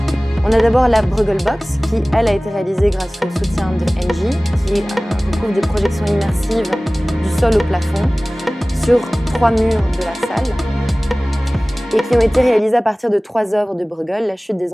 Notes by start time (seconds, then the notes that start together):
Already playing: C#2 A#2 G#3 C#4 D#4 F4 G#4
0.08 cross-stick, closed hi-hat
0.15 C#2
0.37 kick
0.52 closed hi-hat
0.60 cross-stick
0.73 kick
0.96 closed hi-hat
1.03 C#2 D#3, kick
1.18 closed hi-hat
1.39 kick, closed hi-hat
1.47 cross-stick
1.61 cross-stick, closed hi-hat
1.69 C#2
1.83 cross-stick, closed hi-hat
1.90 swell
2.05 closed hi-hat
2.12 G#1, kick, cross-stick
2.26 F2, cross-stick, closed hi-hat
2.78 D#2 C#3 F3 D#4 F4 G#4, kick
2.92 closed hi-hat
3.00 open hi-hat
3.14 closed hi-hat
3.22 F3, cross-stick
3.36 kick, cross-stick, closed hi-hat
3.41 D#2 G#3, open hi-hat
3.54 A#3
3.58 cross-stick, closed hi-hat
3.65 D#2
3.87 kick, open hi-hat
4.02 closed hi-hat
4.10 cross-stick
4.32 open hi-hat
4.46 closed hi-hat
4.53 D#2, kick
4.67 closed hi-hat
4.75 G#3, open hi-hat
4.89 closed hi-hat
4.97 cross-stick
5.11 kick, cross-stick, closed hi-hat
5.19 D#2, open hi-hat
5.33 cross-stick, closed hi-hat
5.63 D#2, kick, cross-stick, open hi-hat
5.77 cross-stick, closed hi-hat
5.85 cross-stick
5.98 D#2
6.06 D#4, open hi-hat
6.21 closed hi-hat
6.29 D#2 A#4, kick
6.43 closed hi-hat
6.51 open hi-hat
6.65 closed hi-hat
6.72 D#4, cross-stick
6.86 kick, cross-stick, closed hi-hat
6.94 D#2, open hi-hat
7.08 cross-stick, closed hi-hat
7.16 D#2
7.38 kick, open hi-hat
7.52 closed hi-hat
7.60 cross-stick
7.82 open hi-hat
7.96 closed hi-hat
8.04 D#2, kick
8.18 closed hi-hat
8.26 open hi-hat
8.39 closed hi-hat
8.47 C4, cross-stick
8.61 kick, cross-stick, closed hi-hat
8.69 D#2, open hi-hat
8.83 cross-stick, closed hi-hat
9.13 D#2, kick, cross-stick, open hi-hat
9.27 cross-stick, closed hi-hat
9.35 cross-stick
9.49 D#2, kick
9.57 open hi-hat
9.71 closed hi-hat
9.79 C#2 G#3 C#4, kick
9.93 closed hi-hat
10.01 open hi-hat
10.15 closed hi-hat
10.23 cross-stick
10.37 kick, cross-stick, closed hi-hat
10.45 C#2, open hi-hat
10.59 cross-stick, closed hi-hat
10.67 C#2
10.89 kick, open hi-hat
11.03 closed hi-hat
11.11 cross-stick
11.33 open hi-hat
11.47 closed hi-hat
11.54 C#2, kick
11.69 closed hi-hat
11.77 open hi-hat
11.91 closed hi-hat
11.99 cross-stick
12.12 kick, cross-stick, closed hi-hat
12.20 C#2, open hi-hat
12.35 cross-stick, closed hi-hat